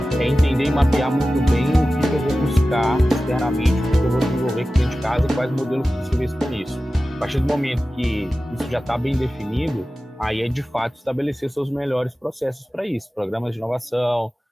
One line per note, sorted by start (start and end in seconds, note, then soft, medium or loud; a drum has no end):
0.00 0.11 C#3 medium
0.00 0.11 F#3 medium
0.00 0.10 B3 medium
0.00 0.11 E4 medium
0.00 0.11 F#4 medium
0.00 2.26 B4 medium
0.00 2.25 D#6 medium
0.00 shaker medium
0.09 0.55 C#2 loud
0.09 0.66 C#3 medium
0.09 2.24 F#3 medium
0.09 1.47 F#3 medium
0.09 2.25 A3 medium
0.09 2.26 B3 medium
0.09 0.66 B3 medium
0.09 0.66 D#4 medium
0.09 0.27 D#4 medium
0.09 2.26 D#4 medium
0.09 0.65 A4 medium
0.09 0.27 B4 loud
0.09 4.72 F#5 medium
0.09 2.28 A5 medium
0.09 closed hi-hat medium
0.09 shaker medium
0.14 2.27 A4 medium
0.29 shaker soft
0.38 0.65 C#4 medium
0.38 kick loud
0.38 closed hi-hat medium
0.38 shaker medium
0.55 shaker soft
0.65 1.01 C#2 medium
0.65 1.47 B3 soft
0.65 0.92 C#4 medium
0.65 1.49 D#4 medium
0.65 0.82 F#4 medium
0.65 1.50 A4 medium
0.65 0.82 D#5 medium
0.65 closed hi-hat medium
0.82 kick medium
0.82 shaker medium
0.92 1.51 C#4 medium
0.92 1.20 A4 medium
0.92 1.19 F#5 medium
0.92 snare loud
0.92 closed hi-hat loud
0.92 shaker medium
1.10 shaker medium
1.20 1.42 C#2 medium
1.20 1.36 B4 medium
1.20 1.36 G#5 medium
1.20 closed hi-hat medium
1.20 shaker soft
1.35 shaker medium
1.47 1.69 C#3 loud
1.47 2.00 F#3 medium
1.47 2.01 B3 medium
1.47 2.05 B3 loud
1.47 2.02 D#4 medium
1.47 2.04 A4 medium
1.47 kick medium
1.47 closed hi-hat medium
1.47 shaker medium
1.64 snare soft
1.64 shaker medium
1.74 2.19 D#2 loud
1.74 2.02 A4 medium
1.74 2.01 F#5 medium
1.74 kick medium
1.74 closed hi-hat medium
1.74 shaker soft
1.91 shaker medium
2.01 2.29 F#3 medium
2.01 2.29 B3 medium
2.01 2.28 D#4 medium
2.01 2.19 F#4 medium
2.01 2.33 G#4 loud
2.01 2.31 A4 medium
2.01 2.18 D#5 medium
2.01 snare loud
2.01 closed hi-hat medium
2.01 shaker medium
2.19 shaker medium
2.27 2.51 C#2 loud
2.27 3.62 F#3 medium
2.27 2.85 F#3 medium
2.27 3.63 A3 medium
2.27 4.73 A3 medium
2.27 2.83 A3 medium
2.27 2.82 C4 medium
2.27 3.63 C4 medium
2.27 3.64 D#4 medium
2.27 2.46 D#4 medium
2.27 2.45 C5 medium
2.27 3.64 G#5 medium
2.27 3.64 C6 medium
2.27 closed hi-hat medium
2.27 shaker medium
2.31 2.85 C#3 medium
2.31 3.12 F#4 loud
2.31 3.65 G#4 medium
2.46 shaker medium
2.56 2.92 C#2 loud
2.56 kick loud
2.56 closed hi-hat medium
2.56 shaker medium
2.71 shaker soft
2.83 3.66 F#3 soft
2.83 3.65 A3 soft
2.83 3.66 C4 medium
2.83 3.01 F#4 medium
2.83 3.00 D#5 medium
2.83 closed hi-hat medium
2.99 3.62 C2 medium
2.99 kick medium
2.99 shaker soft
3.11 3.69 D#4 medium
3.11 3.38 F#4 medium
3.11 3.38 D#5 medium
3.11 snare loud
3.11 closed hi-hat loud
3.11 shaker medium
3.27 shaker soft
3.39 3.55 D#4 medium
3.39 3.55 C5 medium
3.39 closed hi-hat medium
3.39 shaker soft
3.54 shaker medium
3.64 3.88 B1 medium
3.64 4.19 B2 medium
3.64 4.72 F#3 medium
3.64 4.20 F#3 medium
3.64 4.73 A3 medium
3.64 4.21 A3 medium
3.64 4.74 B3 medium
3.64 4.49 E4 medium
3.64 4.22 E4 medium
3.64 4.72 E4 medium
3.64 4.74 E5 medium
3.64 4.74 B5 loud
3.64 kick medium
3.64 closed hi-hat loud
3.64 shaker medium
3.69 4.75 A4 medium
3.83 snare soft
3.83 shaker medium
3.93 4.37 B1 medium
3.93 4.20 D#4 medium
3.93 4.20 B4 medium
3.93 kick medium
3.93 closed hi-hat medium
3.93 shaker soft
4.10 shaker medium
4.20 4.74 B2 medium
4.20 4.75 F#3 medium
4.20 4.76 A3 medium
4.20 4.37 E4 medium
4.20 4.77 E4 medium
4.20 4.36 A4 medium
4.20 snare loud
4.20 closed hi-hat medium
4.20 shaker medium
4.37 shaker medium
4.47 4.63 B3 medium
4.47 4.63 G#4 medium
4.47 closed hi-hat medium
4.47 shaker medium
4.65 shaker soft
4.73 5.11 C#2 medium
4.73 5.84 C#3 medium
4.73 5.85 E3 medium
4.73 8.81 B3 medium
4.73 5.85 B3 medium
4.73 8.82 D#4 medium
4.73 8.81 E4 medium
4.73 kick loud
4.73 closed hi-hat medium
4.78 5.86 D#4 loud
4.78 8.83 F#4 medium
4.78 5.86 F#4 medium
5.02 closed hi-hat medium
5.19 5.28 D#2 medium
5.19 kick medium
5.29 5.57 C#3 medium
5.29 snare loud
5.29 closed hi-hat medium
5.57 5.79 B2 medium
5.57 closed hi-hat medium
5.85 6.07 F#2 medium
5.85 6.69 B3 medium
5.85 6.67 D#4 medium
5.85 6.65 F#4 medium
5.85 kick medium
5.85 closed hi-hat medium
6.12 6.56 D#2 medium
6.12 kick medium
6.12 closed hi-hat medium
6.41 snare loud
6.41 closed hi-hat medium
6.66 6.89 C2 medium
6.66 6.94 B3 soft
6.66 6.95 D#4 soft
6.66 6.94 F#4 medium
6.66 closed hi-hat medium
6.93 7.30 C#2 loud
6.93 8.03 C#3 medium
6.93 8.01 E3 medium
6.93 8.03 B3 medium
6.93 8.04 D#4 medium
6.93 kick loud
6.93 closed hi-hat medium
6.98 8.05 F#4 medium
7.21 closed hi-hat medium
7.38 7.47 C#2 medium
7.38 kick medium
7.49 7.71 C#3 medium
7.49 snare loud
7.49 closed hi-hat medium
7.77 7.99 B2 medium
7.77 kick medium
7.77 closed hi-hat medium
8.03 8.31 C#2 medium
8.03 8.85 E3 medium
8.03 8.88 B3 medium
8.03 8.87 D#4 medium
8.03 8.85 F#4 medium
8.03 kick medium
8.03 closed hi-hat medium
8.31 8.53 D#2 medium
8.31 kick medium
8.31 closed hi-hat medium
8.59 8.80 D#2 medium
8.59 snare loud
8.59 closed hi-hat medium
8.83 9.43 C#2 medium
8.83 10.99 F#3 medium
8.83 11.00 B3 medium
8.83 11.01 D#4 medium
8.83 9.14 D#4 medium
8.83 9.13 A4 medium
8.83 closed hi-hat medium
8.89 9.13 B3 soft
8.89 11.02 A4 medium
9.12 10.22 C#3 medium
9.12 10.21 F#3 medium
9.12 10.22 B3 medium
9.12 10.24 D#4 medium
9.12 kick loud
9.12 closed hi-hat medium
9.17 10.25 A4 medium
9.40 closed hi-hat medium
9.57 9.66 F#2 medium
9.57 kick medium
9.67 9.96 C#3 medium
9.67 snare loud
9.67 closed hi-hat medium
9.96 10.17 B2 medium
9.96 closed hi-hat medium
10.22 10.44 A2 medium
10.22 11.10 F#3 medium
10.22 11.05 B3 medium
10.22 11.06 D#4 medium
10.22 11.04 A4 medium
10.22 kick medium
10.22 closed hi-hat medium
10.50 10.94 D#2 medium
10.50 kick medium
10.50 closed hi-hat medium
10.78 snare loud
10.78 closed hi-hat medium
11.02 11.27 C#2 medium
11.02 13.45 G#3 medium
11.02 13.46 C4 medium
11.02 13.47 F#4 medium
11.02 11.32 A4 medium
11.02 closed hi-hat medium
11.06 11.32 C4 soft
11.06 11.33 D#4 medium
11.06 13.48 A4 medium
11.30 11.67 C#2 medium
11.30 12.45 C#3 medium
11.30 12.40 F#3 medium
11.30 12.42 C4 medium
11.30 12.43 D#4 medium
11.30 kick loud
11.30 closed hi-hat medium
11.35 12.43 A4 medium
11.59 closed hi-hat medium
11.75 11.84 C#2 medium
11.75 kick medium
11.86 12.08 C#3 medium
11.86 snare loud
11.86 closed hi-hat medium
12.14 12.36 A2 medium
12.14 kick medium
12.14 closed hi-hat medium
12.41 12.63 A1 medium
12.41 13.30 F#3 medium
12.41 13.26 C4 medium
12.41 13.24 D#4 medium
12.41 13.23 A4 medium
12.41 kick medium
12.41 closed hi-hat medium
12.59 snare soft
12.69 12.90 C2 medium
12.69 kick medium
12.69 closed hi-hat medium
12.96 13.18 C2 medium
12.96 snare loud
12.96 closed hi-hat medium
13.23 13.45 D#2 medium
13.23 13.52 C4 soft
13.23 13.51 D#4 soft
13.23 13.51 A4 soft
13.23 closed hi-hat medium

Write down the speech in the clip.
é entender e mapear muito bem o que, que eu vou buscar externamente, o que, que eu vou desenvolver aqui dentro de casa e quais modelos possíveis com isso. A partir do momento que isso já está bem definido, aí é de fato estabelecer seus melhores processos para isso, programas de inovação,